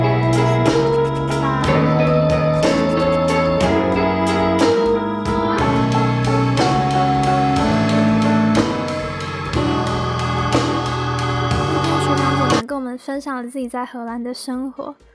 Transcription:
Already playing: B1 G#3 A#3 E4
0.00 E4 G#4 C#5
0.04 E4
0.33 E4 G#4 A#4, closed hi-hat
0.38 E4 G#4
0.64 C#2 F#3 A#3 E4 G#4 A#4, snare, closed hi-hat
0.71 A#4
0.97 E4 G#4 A#4
1.29 E4 G#4 A#4, closed hi-hat
1.62 D#2 B2 A3 C#4 D#4 A4 C#5, kick, closed hi-hat
1.68 B4 D#5
1.95 D#4 A4 C#5
1.99 B4 D#5
2.29 D#4 A4 B4 C#5 D#5, kick, closed hi-hat
2.62 E2 B2 A3 C#4 D#4 A4 C#5, snare, closed hi-hat
2.96 D#4 A4 C#5
3.28 D#4 A4 C#5, closed hi-hat
3.60 F#2 F#3 A#3 E4 G#4, kick, snare, closed hi-hat
3.65 G#4 A#4
3.94 E4 G#4 A#4
4.26 E4 G#4 A#4, closed hi-hat
4.59 G#2 E4 G#4 A#4, snare, closed hi-hat
4.63 F#3 A#3
4.94 E4 G#4 A#4
5.25 A3 B3 E4 G#4 A#4, kick, closed hi-hat
5.31 C4 D4
5.37 E4 F4
5.43 G4 A4
5.48 B4 C5
5.53 D#3 G#4 C#5 D5
5.57 B1 B2 D#3 A3 C#4 A4, kick, ride
5.61 A4
5.92 C#4 A4, ride
6.24 C#4 A4, ride
6.57 C#2 B2 D#3 A3 C#4 F#4, snare, ride
6.90 C#4, ride
6.95 F#4
7.23 C#4 F#4, ride
7.56 A1 A3 D4, kick, ride
7.89 A3 D4, ride
8.22 A3 D4, ride
8.54 F#1 B2 D#3 A3 C#4 D#4, snare, ride
8.58 B3
8.88 ride
9.20 ride
9.52 E1 E3 F#3 G#3 D4 F#4 G#4, kick, ride
9.56 G#3 D4 F#4
9.87 ride
10.19 ride
10.52 E1 E3 G#3 D4 F#4, snare, ride
10.86 ride
11.19 ride
11.51 F#1, kick, ride
11.84 ride
12.17 ride
12.50 A1 E3 G#3 D4 F#4, snare, ride

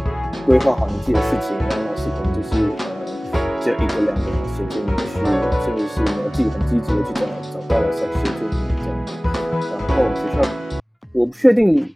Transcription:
Already playing: E3 F#3 A3 E4 G#4 A4 C#5 G#5
0.05 B1 A3 E4 F#4 G#4, kick, closed hi-hat
0.23 closed hi-hat
0.33 snare, closed hi-hat
0.50 A1 A3 E4 F#4 G#4, kick, closed hi-hat
0.60 snare, clap
0.78 F#1, kick, closed hi-hat
0.88 F#1, open hi-hat
1.05 G#1, closed hi-hat
1.14 A1 E3 A3 C#4 E4 F#4 A4 B4 C#5, kick, crash, tambourine
1.42 closed hi-hat, tambourine
1.60 B1 C#4 E4 F#4 A4, kick, closed hi-hat
1.70 snare, clap, closed hi-hat, tambourine
1.98 C#2, open hi-hat, tambourine
2.15 closed hi-hat
2.25 F#2, kick, closed hi-hat
2.52 A2 C#4 E4 F#4 A4, kick, snare, closed hi-hat, tambourine
2.70 closed hi-hat
2.79 snare, clap, closed hi-hat, tambourine
3.07 open hi-hat, tambourine
3.24 closed hi-hat
3.33 F#1 A#3 C#4 E4 F#4 G#4 A#4 C#5, kick, closed hi-hat, tambourine
3.61 closed hi-hat, tambourine
3.78 F#1 C#4 E4 F#4 A#4, kick, closed hi-hat
3.89 snare, clap, closed hi-hat, tambourine
4.16 F#1, kick, open hi-hat, tambourine
4.33 kick, closed hi-hat
4.44 A#1, closed hi-hat
4.70 snare, closed hi-hat, tambourine
4.87 F#1 C#4 E4 F#4 A#4, kick, closed hi-hat
4.98 snare, clap, closed hi-hat, tambourine
5.15 F#2 C#4 E4 F#4 A#4
5.24 B1 D3 A3 B3 D4 F#4 A4 C5, open hi-hat, tambourine
5.33 C#5
5.42 D4 F#4 A4 B4, closed hi-hat
5.51 D4 F#4 A4 B4, kick, closed hi-hat, tambourine
5.79 closed hi-hat, tambourine
5.96 B1 D4 F#4 A4 B4, kick, closed hi-hat
6.06 snare, clap, closed hi-hat, tambourine
6.34 C#2, open hi-hat, tambourine
6.51 closed hi-hat
6.61 D2, kick, closed hi-hat
6.88 B2 D4 F#4 A4 B4, kick, snare, closed hi-hat, tambourine
7.06 closed hi-hat
7.15 snare, clap, closed hi-hat, tambourine
7.43 open hi-hat, tambourine
7.61 closed hi-hat
7.70 E2 E3 G#3 B3 E4 G#4 B4, kick, closed hi-hat, tambourine
7.97 closed hi-hat, tambourine
8.15 B1 B3 E4 G#4 B4, kick, closed hi-hat
8.25 snare, clap, tambourine
8.52 B1, kick, open hi-hat, tambourine
8.70 kick, closed hi-hat
8.80 B1, closed hi-hat
9.07 snare, closed hi-hat, tambourine
9.24 E2 B3 E4 G#4 B4, kick, closed hi-hat
9.34 B3 E4 G#4 B4, snare, clap, closed hi-hat, tambourine
9.52 E3 B3 E4 G#4 B4
9.61 open hi-hat, tambourine
9.79 G#1 B3 E4 G#4 B4, closed hi-hat
9.88 A1 A3 C#4 E4 F#4 A4 B4, kick, closed hi-hat, tambourine
10.15 closed hi-hat, tambourine
10.33 B1 C#4 E4 F#4 A4, kick, closed hi-hat
10.43 snare, clap, closed hi-hat, tambourine
10.70 C#2, open hi-hat, tambourine

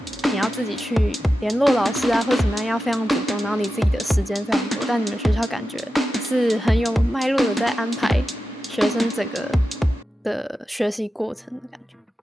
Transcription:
0.07 closed hi-hat
0.13 closed hi-hat
0.19 closed hi-hat
0.25 snare
0.43 snare, closed hi-hat
0.53 closed hi-hat
0.78 closed hi-hat
0.96 kick
1.14 closed hi-hat
1.25 kick
1.50 closed hi-hat
1.68 snare
1.86 snare, closed hi-hat
1.96 snare, closed hi-hat
2.03 snare
2.14 snare
2.21 closed hi-hat
2.32 snare
2.39 kick, snare
2.57 closed hi-hat
2.93 closed hi-hat
3.11 snare
3.28 snare, closed hi-hat
3.39 closed hi-hat
3.64 closed hi-hat
3.82 kick
4.00 closed hi-hat
4.10 kick
4.36 closed hi-hat
4.53 snare
4.71 snare, closed hi-hat
4.82 snare, closed hi-hat
5.07 closed hi-hat
5.25 kick, snare
5.43 closed hi-hat
5.79 closed hi-hat
5.97 snare
6.14 snare, closed hi-hat
6.25 closed hi-hat
6.50 closed hi-hat
6.68 kick
6.86 closed hi-hat
6.96 kick
7.21 closed hi-hat
7.39 snare
7.57 snare, closed hi-hat
7.67 snare, closed hi-hat
7.93 closed hi-hat
8.03 snare
8.11 kick, snare
8.29 closed hi-hat
8.64 closed hi-hat
8.82 snare
9.00 snare, closed hi-hat
9.10 closed hi-hat
9.36 closed hi-hat
9.54 kick
9.71 closed hi-hat
9.82 kick

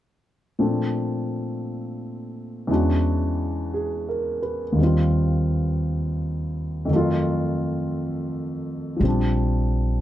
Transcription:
0.59 A#2 F3 A3 C4 D4
2.67 E2 E3 G#3 C#4 D4
2.72 F#4
3.74 G#4
4.09 A#4
4.42 B4
4.72 D#2 D#3
4.78 G3 C4
4.84 F4
6.85 F2 D#3
6.90 F#3 A3
6.96 F4
8.97 A#1 F3 G3
9.04 C4 D4

